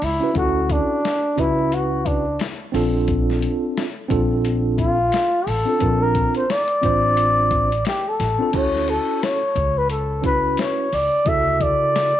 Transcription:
0.02 C#2 E4, open hi-hat
0.20 C#4 E4 F#4 B4
0.34 D2 C#4 E4 F4 F#4 A4, kick, closed hi-hat
0.43 F#4
0.70 D4, kick, closed hi-hat
1.05 snare, closed hi-hat
1.36 C#2 C#4 E4 F#4 B4, kick, closed hi-hat
1.72 F#4, closed hi-hat
2.06 D4, kick, closed hi-hat
2.39 snare, closed hi-hat
2.72 A#1 C4 D4 F4 A4, open hi-hat
3.08 kick, closed hi-hat
3.30 snare
3.42 closed hi-hat
3.77 snare, closed hi-hat
4.08 A#1 C4 D4 F4 A4, kick, closed hi-hat
4.45 closed hi-hat
4.78 F4, kick, closed hi-hat
5.12 snare, closed hi-hat
5.47 A1 A4, open hi-hat
5.65 C4 D4 F4 A4
5.79 A#1 C4 D4 F4 A#4, kick, closed hi-hat
6.03 A#4
6.15 kick, closed hi-hat
6.35 C5, closed hi-hat
6.50 D5, snare, closed hi-hat
6.68 closed hi-hat
6.81 A1 C4 D4 F4 C5, kick, closed hi-hat
7.17 closed hi-hat
7.51 kick, closed hi-hat
7.72 closed hi-hat
7.85 G4, snare, closed hi-hat
8.08 A4
8.20 A1, snare, closed hi-hat
8.39 C4 D4 F4 A4
8.52 D2 C#4 E4 F#4 A4 C#5, kick, closed hi-hat, crash
8.75 snare
8.88 A4, closed hi-hat
9.23 C#5, snare, closed hi-hat
9.56 C#2, kick, closed hi-hat
9.78 B4
9.90 A4, closed hi-hat
10.22 C#4 E4 F#4 B4, kick, closed hi-hat
10.57 C#5, snare, closed hi-hat
10.92 C#2 D5, open hi-hat
11.25 D2 C#3 E4 F#4 A4 E5, kick, closed hi-hat
11.60 D5, kick, closed hi-hat
11.96 snare, closed hi-hat

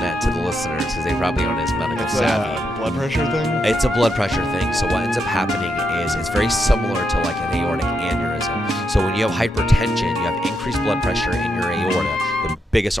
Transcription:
Already playing: A#2 G#3 D#4 G#4 C5 G#5
0.22 A#2, closed hi-hat
0.48 C4 G4 G5, closed hi-hat
0.77 G#4 G#5, snare, closed hi-hat
1.09 C3 D#4, kick, snare, closed hi-hat
1.37 A#2 G#3 C#4 A#4 A#5, kick, closed hi-hat
1.41 A#4
1.68 A#2, kick, closed hi-hat
1.96 F4 G#4 G#5, closed hi-hat
2.12 G#2
2.25 G4 G5, snare, closed hi-hat
2.56 F4, closed hi-hat
2.85 F2, closed hi-hat
3.15 A#2 D#4 F5, kick, closed hi-hat
3.19 F4
3.44 A#2, closed hi-hat
3.73 C#4, closed hi-hat
4.03 snare, closed hi-hat
4.32 C#3 D#4 G#4 G#5, kick, closed hi-hat
4.59 A#2 G#3 D#4 C5, kick, closed hi-hat
4.90 A#2, kick, closed hi-hat
5.20 G4, snare, closed hi-hat
5.33 G2
5.49 F4 F5, snare, closed hi-hat
5.78 G4, closed hi-hat
6.07 D#2, snare, closed hi-hat
6.36 A#2 D#4 G4 G5, kick, closed hi-hat
6.65 A#2, snare, closed hi-hat
6.95 C4 G#4 G#5, snare, closed hi-hat
7.24 G4 G5, snare, closed hi-hat
7.53 C3 D#4, kick, closed hi-hat
7.80 A#2 G#3 C#4 F4 A#4 F5, kick, closed hi-hat
8.11 A#2, kick, closed hi-hat
8.41 F4 G4 G5, closed hi-hat
8.55 G#2
8.69 G#4 G#5, snare, closed hi-hat
8.99 F4, closed hi-hat
9.28 F2, closed hi-hat
9.57 A#2 D#4 A#4 A#5, kick, closed hi-hat
9.86 A#2, snare, closed hi-hat
10.15 C#4, closed hi-hat
10.45 snare, closed hi-hat
10.73 C#3 D#4 G#4 G#5, kick, snare, closed hi-hat
11.03 A#2 G#3 D#4 C5, kick, closed hi-hat
11.32 A#2, kick, snare, closed hi-hat
11.62 G4, closed hi-hat
11.76 G2
11.89 C5 C6, snare, closed hi-hat
12.20 G4, closed hi-hat
12.49 D#2, closed hi-hat

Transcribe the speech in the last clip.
that to the listeners because they probably aren't as medical it's savvy. a blood pressure thing. It's a blood pressure thing. So what ends up happening is it's very similar to like an aortic aneurysm. So when you have hypertension, you have increased blood pressure in your aorta, the biggest